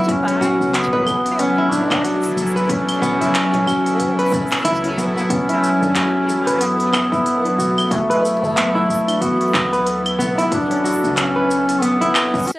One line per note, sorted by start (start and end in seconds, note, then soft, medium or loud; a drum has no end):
0.00 12.52 F#3 medium
0.00 12.52 B3 medium
0.00 12.52 E4 medium
0.00 12.52 A4 medium
0.08 0.54 F#1 loud
0.08 0.75 C#4 loud
0.08 kick loud
0.08 open hi-hat medium
0.08 shaker soft
0.28 0.40 C#4 medium
0.28 open hi-hat soft
0.41 0.91 F#4 medium
0.41 low conga medium
0.41 shaker medium
0.60 1.84 C#2 medium
0.60 shaker soft
0.74 1.40 B3 medium
0.74 clap medium
0.74 open hi-hat medium
0.74 shaker soft
0.93 1.06 B4 medium
0.93 low conga medium
1.06 kick medium
1.06 claves medium
1.06 shaker medium
1.26 open hi-hat soft
1.26 shaker soft
1.39 1.57 B3 loud
1.39 1.73 C#4 loud
1.39 open hi-hat medium
1.39 shaker soft
1.58 1.89 E4 loud
1.71 2.37 D4 loud
1.71 muted conga soft
1.71 low conga medium
1.71 shaker medium
1.91 2.04 C#4 medium
1.91 kick loud
1.91 clap medium
1.91 open hi-hat soft
1.91 claves medium
1.91 shaker soft
2.04 2.54 F#4 medium
2.04 open hi-hat medium
2.04 shaker soft
2.24 open hi-hat soft
2.24 high conga soft
2.37 3.15 A1 medium
2.37 shaker medium
2.56 2.69 B4 loud
2.56 shaker soft
2.69 4.61 C#4 loud
2.69 kick loud
2.69 open hi-hat medium
2.69 shaker soft
2.89 open hi-hat soft
2.89 claves medium
3.01 3.20 B3 loud
3.01 high conga medium
3.01 low conga medium
3.01 shaker medium
3.21 4.28 E1 loud
3.21 3.52 E4 medium
3.21 open hi-hat soft
3.21 shaker soft
3.35 clap medium
3.35 open hi-hat medium
3.35 shaker soft
3.54 3.66 C#4 medium
3.54 open hi-hat soft
3.54 low conga loud
3.67 4.17 F#4 medium
3.67 kick medium
3.67 claves medium
3.67 shaker medium
3.86 open hi-hat soft
3.86 muted conga soft
3.86 shaker soft
4.00 kick medium
4.00 open hi-hat medium
4.00 shaker soft
4.19 4.32 B4 medium
4.19 open hi-hat soft
4.32 4.47 F#1 medium
4.32 kick loud
4.32 high conga soft
4.32 low conga medium
4.32 shaker medium
4.52 clap medium
4.52 open hi-hat soft
4.52 shaker soft
4.65 4.92 C#2 medium
4.65 4.83 E4 loud
4.65 open hi-hat medium
4.65 muted conga soft
4.65 shaker soft
4.84 4.92 C#4 medium
4.84 open hi-hat soft
4.97 5.13 A1 medium
4.97 5.15 B3 medium
4.97 shaker medium
5.16 5.24 B3 medium
5.16 shaker soft
5.30 5.76 B1 loud
5.30 5.48 B3 loud
5.30 6.62 C#4 loud
5.30 kick loud
5.30 open hi-hat medium
5.30 shaker soft
5.49 5.80 E4 loud
5.49 open hi-hat soft
5.64 shaker medium
5.82 7.06 F#1 loud
5.82 5.95 D4 medium
5.82 shaker soft
5.95 6.45 F#4 medium
5.95 clap medium
5.95 open hi-hat medium
5.95 shaker soft
6.29 shaker medium
6.47 6.60 B4 loud
6.47 open hi-hat soft
6.47 shaker soft
6.60 7.93 B3 loud
6.60 open hi-hat medium
6.60 shaker soft
6.80 open hi-hat soft
6.93 7.11 B3 medium
6.93 clap medium
6.93 claves medium
6.93 shaker medium
7.12 7.43 E4 medium
7.12 kick loud
7.12 shaker soft
7.26 open hi-hat medium
7.26 shaker soft
7.45 7.58 D4 medium
7.45 open hi-hat soft
7.58 8.37 B1 medium
7.58 8.08 F#4 medium
7.58 shaker medium
7.78 claves medium
7.78 shaker soft
7.91 9.24 A3 loud
7.91 kick loud
7.91 open hi-hat medium
7.91 shaker soft
8.10 8.23 B4 loud
8.10 open hi-hat soft
8.25 shaker medium
8.43 9.50 F#1 loud
8.43 shaker soft
8.56 8.74 B3 medium
8.56 clap medium
8.56 open hi-hat medium
8.56 shaker soft
8.75 9.06 E4 loud
8.89 kick medium
8.89 shaker medium
9.08 9.21 D4 medium
9.08 open hi-hat soft
9.08 claves medium
9.08 shaker soft
9.21 10.20 B3 medium
9.21 9.71 F#4 medium
9.21 kick medium
9.21 open hi-hat medium
9.21 shaker soft
9.41 open hi-hat soft
9.54 10.15 D2 medium
9.54 kick loud
9.54 clap medium
9.54 shaker medium
9.73 9.86 B4 loud
9.73 open hi-hat soft
9.73 shaker soft
9.87 open hi-hat medium
9.87 shaker soft
10.06 open hi-hat soft
10.06 claves medium
10.19 10.46 B1 medium
10.19 10.37 B3 medium
10.19 shaker medium
10.38 10.52 E4 loud
10.38 open hi-hat soft
10.38 shaker soft
10.52 10.97 F#1 loud
10.52 11.18 D4 loud
10.52 kick loud
10.52 open hi-hat medium
10.52 shaker soft
10.71 10.84 C#4 medium
10.71 open hi-hat soft
10.84 11.34 F#4 medium
10.84 shaker medium
11.04 12.28 C#2 loud
11.04 shaker soft
11.17 11.84 C#4 medium
11.17 clap medium
11.17 open hi-hat medium
11.17 shaker soft
11.36 11.49 B4 loud
11.51 shaker medium
11.69 open hi-hat soft
11.69 shaker soft
11.82 12.00 B3 loud
11.82 12.48 B3 loud
11.82 open hi-hat medium
11.82 shaker soft
12.01 12.32 E4 loud
12.01 open hi-hat soft
12.15 clap medium
12.15 claves medium
12.15 shaker medium
12.34 12.47 C#4 medium
12.34 kick loud
12.34 shaker soft
12.47 12.52 C#4 loud
12.47 12.52 F#4 medium
12.47 open hi-hat medium
12.47 shaker soft